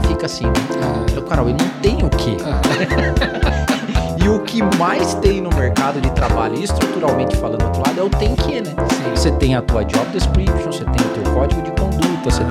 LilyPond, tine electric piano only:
\new Staff \with { instrumentName = "Tine electric piano" } { \time 4/4 \key d \minor \tempo 4 = 115 << { r1 | r1 | r1 | r1 |
r1 | r4. e''16 f''16 g''4 a''8 a''8 | } \\ { <e' f' a' c''>8 r16 <e' f' a' c''>16 r16 <e' f' a' c''>4 r4. r16 | <e' f' a' c''>8 r8 <e' f' a' c''>16 r16 <e' f' a' c''>4 r4. | <ees' g' aes' c''>8 r16 <ees' g' aes' c''>16 r16 <ees' g' aes' c''>4 r4. r16 | <ees' g' aes' bes'>8 r8 <ees' g' aes' c''>16 r16 <ees' g' aes' d''>4 r4. |
<e' f' a' c''>8 r16 <e' f' a' c''>16 r16 <e' f' a' c''>4 r4. r16 | <e' f' a' c''>8 r8 <e' f' a' c''>16 r16 <e' f' a' c''>4 r4. | } >> }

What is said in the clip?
fica assim, né? Uhum. Eu, Carol, eu não tenho o que. Uhum. e o que mais tem no mercado de trabalho, estruturalmente falando do outro lado, é o tem que, né? Sim. Você tem a tua job description, você tem o teu código de conduta, você uhum.